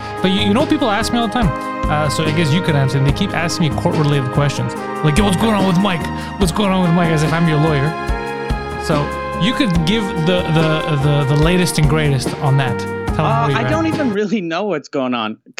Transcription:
Already playing: G#2 C3 C4 D#4 G#4 C5 D#5
0.17 D#4, shaker
0.37 G#2, floor tom, shaker
0.59 G#3 G#4, snare, shaker
0.80 shaker
1.00 D#4, floor tom, shaker
1.22 shaker
1.42 C4 C5, kick, shaker
1.63 shaker
1.83 G#2, kick, shaker
2.05 floor tom, shaker
2.25 G#2 D#4 A#4, snare, shaker
2.46 shaker
2.67 G2, shaker
2.88 shaker
3.08 G#2 D#3 G#4, kick, floor tom, shaker
3.29 shaker
3.50 D#4, shaker
3.70 G#2, floor tom, shaker
3.91 G#3 G#4, snare, shaker
4.13 shaker
4.33 D#4, floor tom, shaker
4.54 A#4, shaker
4.67 A5
4.75 G#3 G4 A#5, shaker
4.96 shaker
5.17 G#2, kick, shaker
5.38 floor tom, shaker
5.58 D#4 F4, snare, shaker
5.80 shaker
6.00 D#2, shaker
6.21 shaker
6.41 C#2 C#3 F4 G#4 G#5, kick, floor tom, shaker
6.63 shaker
6.83 G#3 F4, shaker
7.04 C#2, floor tom, shaker
7.23 C#3, snare, shaker
7.45 shaker
7.66 G#3, floor tom, shaker
7.86 shaker
8.07 C#3 A#4, kick, shaker
8.27 shaker
8.49 C#2 G#4, kick, shaker
8.70 floor tom, shaker
8.91 C#2 G#3 C5, snare, shaker
9.11 shaker
9.32 C#2, shaker
9.53 shaker
9.74 D#2 D#3 A#3 G4 A#4 G5, kick, floor tom, shaker
9.96 shaker
10.16 A#3, shaker
10.37 D#2, floor tom, shaker
10.58 G4 C5, snare, shaker
10.80 shaker
11.00 A#3 A#4, floor tom, shaker
11.21 shaker
11.41 D#3 F5, kick, shaker
11.61 shaker
11.83 D#2, kick, shaker
12.04 floor tom, shaker
12.25 A#3 A#4, snare, shaker
12.46 shaker
12.66 G2, shaker
12.87 shaker
13.07 G#2 C3 D#3 D#4 G#4 G#5, kick, floor tom, shaker
13.30 shaker
13.49 D#4, shaker
13.70 G#2, floor tom, shaker
13.91 G#3 G#4, snare, shaker
14.13 shaker

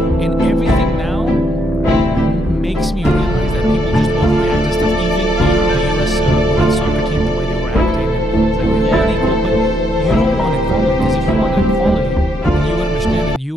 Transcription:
Already playing: D1 E3 A3 C4 E4 G5 E6 G6
0.10 taiko low
0.39 D2 C4 E4 A4 C5
0.68 D2 C3 G3 C4 E4 A6, taiko
0.99 taiko low
1.26 D2 C4 E4 G4
1.86 D2 C3 C4 E4, taiko
2.16 D2 C4 E4 G4 C5, taiko low
2.46 taiko low
2.75 D2 E3 E4 G4 C5
3.04 D1 D2 D3 F3 A3 F4 A4 D5, taiko, impact
3.34 taiko mid
3.64 D2 A3
3.93 D2 A3 D4 A5 A6, taiko mid
4.22 D2 D3 F4, taiko
4.51 D2 A3 D4
4.81 D2 A3 D4
5.39 D2 D3 F4, taiko
5.70 G6, taiko mid
5.99 D2 A3
6.28 D2 A3 D4, taiko mid
6.57 D2 D3 F4, taiko
6.86 D2 A3 D4
7.15 D2 A3 D4
7.75 D1 D2 E3 A3 E4 A4 C5, taiko
8.33 D2 A3 E4
8.63 D2 C4 E4
8.92 D2 A3 E4 A6, taiko
9.22 D2 C4 E4
9.51 D2 A3 A4
10.10 D2 C3 C4 E4 G4, taiko
10.39 A#4 A#5
10.69 D2 G3
10.99 D2 G3 C4
11.28 D2 C3 E4, taiko
11.58 D2 G3 C4, taiko high
11.87 D2 G3 C4, taiko high
12.16 taiko low
12.45 D1 D2 D3 F3 A3 F4 A4 D5, taiko
13.04 D2 A3

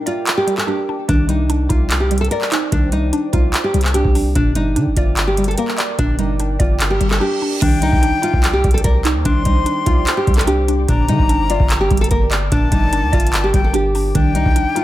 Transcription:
Already playing: A#2 G3 D4 A#4 D5 G5 D6
0.06 F4 D5, closed hi-hat
0.27 clap, closed hi-hat
0.37 G4
0.47 G3, closed hi-hat
0.58 A4, clap
0.67 D4 G4
0.89 D4
1.08 C2 D#3 D4 C5 D5, kick, closed hi-hat
1.29 G3 D#4, closed hi-hat
1.50 D4, closed hi-hat
1.69 C2 D#4 F4, kick, closed hi-hat
1.90 clap, closed hi-hat
2.00 G4
2.11 G3, closed hi-hat
2.18 A4, closed hi-hat
2.25 closed hi-hat
2.31 A#4 D5, closed hi-hat
2.41 clap
2.52 D#4, clap, closed hi-hat
2.72 C2 D#3 D4, kick, closed hi-hat
2.92 G3 D#4, closed hi-hat
3.13 D4, closed hi-hat
3.33 C2 D#4 F4, kick, closed hi-hat
3.54 clap, closed hi-hat
3.64 G4
3.74 C2 G3, closed hi-hat
3.81 A4, clap, closed hi-hat
3.88 closed hi-hat
3.94 D4 G4, closed hi-hat
4.05 C2, kick
4.15 D4, open hi-hat
4.35 G1 A#2 D4 A#4 D5 G5 D6, kick, closed hi-hat
4.55 G3 D#4, closed hi-hat
4.76 D3 D4, closed hi-hat
4.86 G1
4.97 G1 F4 D5, kick, closed hi-hat
5.17 clap, closed hi-hat
5.27 G4
5.37 G3, closed hi-hat
5.44 A4, closed hi-hat
5.51 closed hi-hat
5.58 A#3 A#4, closed hi-hat
5.68 clap
5.78 D5, clap, closed hi-hat
5.99 G1 A#2 D4, kick, closed hi-hat
6.19 G3 D#4, closed hi-hat
6.40 D4, closed hi-hat
6.59 G1 F4 D5, kick, closed hi-hat
6.80 clap, closed hi-hat, reverse cymbal
6.90 G4
7.00 G1 G3, closed hi-hat
7.11 A4, clap
7.20 D4 G4
7.42 D4
7.62 C2 D#3 D4 C5 D5 G5 D6, kick, closed hi-hat, crash
7.82 G3 D#4, closed hi-hat
7.93 C2, kick
8.03 D4, closed hi-hat
8.22 D#4 F4, closed hi-hat
8.33 C2, kick
8.44 clap, closed hi-hat
8.53 G4
8.64 C2 G3, kick, closed hi-hat
8.71 A4, closed hi-hat
8.78 closed hi-hat
8.84 C2 A#4 D5, kick, closed hi-hat
9.05 D#4, clap, closed hi-hat
9.15 D#2
9.25 C2 D#3 D4 C6, kick, closed hi-hat
9.45 C2 G3 D#4, kick, closed hi-hat
9.66 D4, closed hi-hat
9.86 C2 D#4 F4, kick, closed hi-hat
10.07 clap, closed hi-hat
10.17 G4
10.27 C2 G3, kick, closed hi-hat
10.34 A4, clap, closed hi-hat
10.41 closed hi-hat
10.47 D4 G4, closed hi-hat
10.68 D4, closed hi-hat
10.88 G1 A#2 D4 A#4 D5 A#5, kick, closed hi-hat
11.09 D3 G3 D#4, closed hi-hat
11.19 G1, kick
11.29 D4, closed hi-hat
11.50 F4 D5, closed hi-hat
11.60 G1, kick
11.70 clap, closed hi-hat
11.81 G4
11.91 G1 G3, kick, closed hi-hat
11.97 A4, closed hi-hat
12.04 closed hi-hat
12.11 G1 A#3 A#4, kick, closed hi-hat
12.31 D5, clap, closed hi-hat
12.52 G1 A#2 D4 A5, kick, closed hi-hat
12.72 G1 G3 D#4, kick, closed hi-hat
12.93 D4, closed hi-hat
13.03 D2
13.13 G1 F4 D5, kick, closed hi-hat
13.20 closed hi-hat
13.27 closed hi-hat
13.33 clap, closed hi-hat
13.44 G4
13.53 G1 G3 G5, kick, closed hi-hat
13.64 A4
13.73 D4 G4, closed hi-hat
13.95 D4, open hi-hat
14.15 C2 D#3 D4 C5 D5 G5, kick, closed hi-hat
14.35 G3 D#4, closed hi-hat
14.46 C2, kick
14.56 D4, closed hi-hat
14.75 D#4 F4, closed hi-hat

